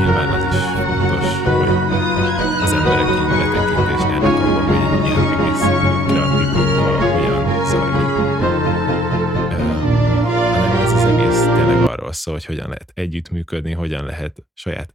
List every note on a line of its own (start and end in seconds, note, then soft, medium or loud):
0.00 0.36 C#3 soft
0.00 0.20 C#4 soft
0.00 1.41 C#4 soft
0.00 1.88 F#4 medium
0.00 0.68 A#4 soft
0.00 1.41 A#4 soft
0.00 1.41 F#6 soft
0.05 0.13 F#1 medium
0.05 1.45 F#2 soft
0.05 0.23 C#3 soft
0.05 0.15 F#3 soft
0.05 0.23 F#4 soft
0.05 0.15 F#4 soft
0.05 0.13 A#4 soft
0.05 0.23 A#4 soft
0.05 0.14 C#5 soft
0.05 0.52 A#5 medium
0.21 1.14 C#4 soft
0.29 0.37 F#1 soft
0.29 0.37 F#3 soft
0.29 0.38 F#4 soft
0.29 0.38 A#4 soft
0.29 0.39 C#5 soft
0.37 0.99 C#3 soft
0.52 0.60 F#1 soft
0.52 0.63 F#3 soft
0.52 0.63 F#4 soft
0.52 0.62 A#4 soft
0.52 0.61 C#5 soft
0.52 0.75 G#5 medium
0.69 1.48 A#4 soft
0.76 0.84 F#1 soft
0.76 0.86 F#3 soft
0.76 0.85 F#4 soft
0.76 0.84 A#4 soft
0.76 0.84 C#5 soft
0.76 1.23 F#5 medium
0.99 1.07 F#1 medium
0.99 1.29 C#3 soft
0.99 1.10 F#3 soft
0.99 1.10 F#4 soft
0.99 1.08 A#4 soft
0.99 1.08 C#5 soft
1.16 1.48 C#4 soft
1.22 1.30 F#1 soft
1.22 1.32 F#3 soft
1.22 1.31 F#4 soft
1.22 1.31 A#4 soft
1.22 1.31 C#5 soft
1.22 1.46 A#5 medium
1.31 1.48 C#3 soft
1.45 1.54 F#1 soft
1.45 2.11 F#2 medium
1.45 2.84 F#2 medium
1.45 1.62 D#3 medium
1.45 1.53 F#3 medium
1.45 4.19 D#4 medium
1.45 1.53 F#4 medium
1.45 1.62 F#4 medium
1.45 1.53 B4 soft
1.45 4.19 B4 medium
1.45 1.62 B4 medium
1.45 1.53 D#5 soft
1.45 1.91 B5 medium
1.45 3.97 F#6 soft
1.62 2.37 F#3 soft
1.67 1.76 F#1 soft
1.67 1.75 F#3 soft
1.67 1.75 F#4 soft
1.67 1.77 B4 soft
1.67 1.77 D#5 soft
1.78 2.53 D#4 soft
1.90 2.00 F#1 soft
1.90 1.98 F#3 soft
1.90 2.38 F4 medium
1.90 1.98 F#4 soft
1.90 2.00 B4 soft
1.90 2.00 D#5 soft
1.90 2.26 D#6 medium
2.09 3.46 B4 soft
2.15 2.23 F#1 soft
2.15 2.24 F#3 soft
2.15 2.25 F#4 soft
2.15 2.24 B4 soft
2.15 2.24 D#5 soft
2.24 3.30 F#4 soft
2.28 2.39 G#6 medium
2.38 2.46 F#1 medium
2.38 2.46 F#3 soft
2.38 2.68 F#3 soft
2.38 2.85 D#4 medium
2.38 2.46 F#4 soft
2.38 2.47 B4 soft
2.38 2.47 D#5 soft
2.38 2.62 F#6 medium
2.54 2.99 D#4 soft
2.61 2.69 F#1 medium
2.61 2.70 F#3 medium
2.61 2.69 F#4 soft
2.61 2.70 B4 soft
2.61 2.70 D#5 soft
2.61 2.73 D#6 medium
2.69 3.14 F#3 soft
2.74 2.85 F6 medium
2.83 2.93 F#1 medium
2.83 4.22 F#2 medium
2.83 2.99 D#3 medium
2.83 2.94 F#3 medium
2.83 3.00 F#4 medium
2.83 3.31 F#4 medium
2.83 2.93 F#4 medium
2.83 2.93 B4 medium
2.83 3.02 B4 medium
2.83 2.92 D#5 medium
2.83 3.30 D#6 medium
3.00 3.92 D#4 soft
3.07 3.15 F#1 medium
3.07 3.16 F#3 soft
3.07 3.16 F#4 medium
3.07 3.16 B4 soft
3.07 3.16 D#5 soft
3.16 3.77 F#3 soft
3.30 3.39 F#1 medium
3.30 3.38 F#3 medium
3.30 3.38 F#4 medium
3.30 3.61 F#4 medium
3.30 3.76 G#4 medium
3.30 3.40 B4 soft
3.30 3.39 D#5 soft
3.30 3.53 C#6 medium
3.47 4.25 B4 medium
3.53 3.63 F#1 medium
3.53 3.61 F#3 soft
3.53 3.62 F#4 soft
3.53 3.62 B4 medium
3.53 3.63 D#5 medium
3.53 3.99 B5 medium
3.62 4.25 F#4 soft
3.76 3.85 F#1 medium
3.76 3.85 F#3 medium
3.76 4.07 F#3 soft
3.76 3.85 F#4 soft
3.76 4.23 F#4 medium
3.76 3.84 B4 medium
3.76 3.84 D#5 medium
3.93 4.25 D#4 soft
3.98 4.09 F#1 medium
3.98 4.06 F#3 medium
3.98 4.07 F#4 medium
3.98 4.07 B4 medium
3.98 4.08 D#5 soft
4.08 4.25 F#3 soft
4.21 4.31 F#1 medium
4.21 5.60 F#2 medium
4.21 4.39 C#3 medium
4.21 4.29 G#3 medium
4.21 4.97 C#4 medium
4.21 6.08 D#4 medium
4.21 4.30 F4 medium
4.21 4.39 F4 medium
4.21 4.30 G#4 medium
4.21 4.30 C#5 medium
4.21 5.11 C#5 medium
4.21 4.40 C#5 medium
4.21 4.66 G#5 medium
4.21 5.10 F6 medium
4.39 5.13 C#3 soft
4.45 4.54 F#1 medium
4.45 4.53 G#3 soft
4.45 4.53 F4 medium
4.45 4.53 G#4 soft
4.45 4.53 C#5 medium
4.54 5.30 C#4 soft
4.67 4.76 F#1 medium
4.67 4.76 G#3 medium
4.67 4.75 F4 medium
4.67 4.98 F4 soft
4.67 4.77 G#4 medium
4.67 4.76 C#5 soft
4.67 5.03 A#5 medium
4.84 6.21 C#5 medium
4.92 5.00 F#1 medium
4.92 5.00 G#3 soft
4.92 5.00 F4 soft
4.92 5.00 G#4 medium
4.92 5.00 C#5 medium
4.99 6.06 F4 medium
5.04 5.15 D#6 medium
5.13 5.22 F#1 medium
5.13 5.45 C#3 soft
5.13 5.24 G#3 soft
5.13 5.60 C#4 medium
5.13 5.24 F4 soft
5.13 5.23 G#4 medium
5.13 5.59 C#5 soft
5.13 5.23 C#5 medium
5.13 5.38 C#6 medium
5.13 5.60 F6 medium
5.31 5.76 C#4 soft
5.37 5.46 F#1 medium
5.37 5.45 G#3 medium
5.37 5.45 F4 soft
5.37 5.46 G#4 medium
5.37 5.45 C#5 soft
5.37 5.49 A#5 medium
5.46 5.91 C#3 soft
5.51 5.62 B5 medium
5.59 5.70 F#1 medium
5.59 6.99 F#2 medium
5.59 5.76 C#3 medium
5.59 5.70 G#3 medium
5.59 6.07 C#4 medium
5.59 5.77 F4 medium
5.59 5.70 F4 medium
5.59 5.69 G#4 medium
5.59 6.05 C#5 medium
5.59 5.77 C#5 medium
5.59 5.70 C#5 medium
5.59 6.06 C#6 medium
5.59 6.06 F6 medium
5.77 6.68 C#4 soft
5.83 5.92 F#1 medium
5.83 5.91 G#3 soft
5.83 5.92 F4 soft
5.83 5.92 G#4 soft
5.83 5.92 C#5 soft
5.92 6.52 C#3 soft
6.06 6.14 F#1 medium
6.06 6.16 G#3 medium
6.06 6.53 C#4 medium
6.06 6.54 C#4 medium
6.06 6.37 F4 medium
6.06 6.16 F4 soft
6.06 6.16 G#4 soft
6.06 6.38 C#5 medium
6.06 6.17 C#5 soft
6.06 6.42 F6 medium
6.06 6.53 F6 medium
6.22 7.62 C#5 soft
6.30 6.38 F#1 medium
6.30 6.39 G#3 soft
6.30 6.38 F4 soft
6.30 6.39 G#4 soft
6.30 6.39 C#5 soft
6.38 7.46 F4 soft
6.43 6.54 F#6 medium
6.52 6.62 F#1 medium
6.52 6.84 C#3 soft
6.52 6.62 G#3 soft
6.52 7.00 C#4 medium
6.52 6.62 F4 soft
6.52 6.63 G#4 medium
6.52 7.00 A#4 medium
6.52 6.97 C#5 medium
6.52 6.62 C#5 medium
6.52 6.76 F6 medium
6.52 6.99 F6 medium
6.69 7.15 C#4 soft
6.76 6.85 F#1 medium
6.76 6.85 G#3 soft
6.76 6.86 F4 soft
6.76 6.85 G#4 soft
6.76 6.85 C#5 soft
6.76 7.00 D#5 medium
6.85 7.30 C#3 soft
6.98 7.08 F#1 medium
6.98 8.42 F#2 medium
6.98 7.17 C#3 medium
6.98 7.08 G#3 medium
6.98 7.46 C#4 soft
6.98 7.08 F4 medium
6.98 7.17 F4 medium
6.98 7.47 G#4 medium
6.98 7.09 G#4 medium
6.98 7.45 C#5 soft
6.98 7.17 C#5 medium
6.98 7.09 C#5 medium
6.98 7.46 F5 medium
6.98 7.46 F6 medium
7.16 8.08 C#4 soft
7.23 7.31 F#1 soft
7.23 7.32 G#3 soft
7.23 7.32 F4 soft
7.23 7.33 G#4 soft
7.23 7.33 C#5 soft
7.31 7.92 C#3 soft
7.45 7.55 F#1 soft
7.45 7.56 G#3 soft
7.45 8.43 C#4 medium
7.45 7.77 F4 soft
7.45 7.56 F4 soft
7.45 7.55 G#4 soft
7.45 7.92 A#4 medium
7.45 8.38 C#5 medium
7.45 7.56 C#5 soft
7.45 7.81 G#5 medium
7.45 8.38 F6 medium
7.63 8.43 C#5 soft
7.69 7.77 F#1 soft
7.69 7.78 G#3 soft
7.69 7.79 F4 soft
7.69 7.78 G#4 soft
7.69 7.79 C#5 soft
7.79 8.87 F4 soft
7.79 7.94 C#6 medium
7.93 8.01 F#1 soft
7.93 8.24 C#3 soft
7.93 8.02 G#3 soft
7.93 8.02 F4 soft
7.93 8.39 G#4 medium
7.93 8.03 G#4 soft
7.93 8.02 C#5 soft
7.93 8.17 B5 medium
8.09 8.42 C#4 soft
8.16 8.25 F#1 soft
8.16 8.25 G#3 soft
8.16 8.25 F4 soft
8.16 8.25 G#4 soft
8.16 8.26 C#5 soft
8.16 8.28 A#5 medium
8.25 8.42 C#3 soft
8.30 8.41 G#5 medium
8.39 8.48 F1 soft
8.39 9.84 F2 soft
8.39 8.57 D#3 soft
8.39 8.49 C4 soft
8.39 9.59 D#4 soft
8.39 8.57 F4 soft
8.39 8.49 F4 soft
8.39 8.50 F4 soft
8.39 9.56 A4 medium
8.39 9.55 C5 soft
8.39 8.58 C5 soft
8.39 8.50 D#5 soft
8.39 9.35 A5 medium
8.39 9.57 F6 soft
8.57 9.34 C3 soft
8.64 8.72 F1 soft
8.64 8.73 C4 soft
8.64 8.73 F4 soft
8.64 8.73 D#5 soft
8.72 9.49 D#4 soft
8.87 8.96 F1 soft
8.87 8.97 C4 soft
8.87 8.95 F4 soft
8.87 9.19 F4 soft
8.87 8.97 F4 soft
8.87 8.96 D#5 soft
9.04 10.04 F5 soft
9.11 9.20 F1 soft
9.11 9.20 C4 soft
9.11 9.19 F4 soft
9.11 9.20 F4 soft
9.11 9.20 D#5 soft
9.20 10.85 F4 soft
9.34 9.43 F1 soft
9.34 9.65 C3 soft
9.34 9.45 C4 soft
9.34 9.42 F4 soft
9.34 9.45 F4 soft
9.34 9.42 D#5 soft
9.50 9.84 D#4 soft
9.58 9.66 F1 soft
9.58 9.69 A#3 medium
9.58 9.68 C4 soft
9.58 9.67 F4 soft
9.58 9.68 F4 soft
9.58 9.70 A#4 soft
9.58 9.66 D#5 soft
9.66 9.84 C3 soft
9.71 9.83 D#4 medium
9.71 9.82 D#5 soft
9.81 10.23 A#1 medium
9.81 11.19 A#2 medium
9.81 11.87 F3 medium
9.81 10.29 D4 medium
9.81 11.87 F4 medium
9.81 11.87 A#4 medium
9.81 9.91 A#4 medium
9.81 10.29 D5 medium
9.94 10.97 A#3 soft
10.05 10.14 A#4 soft
10.05 10.28 F5 soft
10.17 10.62 A#4 soft
10.28 10.69 A#1 medium
10.28 10.74 F4 medium
10.28 10.36 A#4 soft
10.28 10.72 D5 medium
10.28 10.74 F5 medium
10.51 10.59 A#4 soft
10.63 11.53 A#4 soft
10.73 11.15 A#1 medium
10.73 10.97 G4 medium
10.73 10.81 A#4 medium
10.73 11.20 A#4 medium
10.73 11.41 F5 soft
10.73 10.82 G5 medium
10.97 11.30 A#3 soft
10.97 11.09 F4 medium
10.97 11.05 A#4 soft
10.97 11.08 F5 medium
11.08 11.87 F3 soft
11.08 11.21 D#4 medium
11.08 11.20 D#5 medium
11.20 11.61 A#1 medium
11.20 11.87 A#2 medium
11.20 11.66 D4 medium
11.20 11.67 G4 medium
11.20 11.28 A#4 medium
11.20 11.65 D5 medium
11.32 11.87 A#3 soft
11.43 11.51 A#4 soft
11.65 11.87 A#1 medium
11.65 11.87 C4 medium
11.65 11.87 F4 medium
11.65 11.75 A#4 soft
11.65 11.87 C5 medium
11.65 11.87 F5 medium
11.78 11.87 F6 medium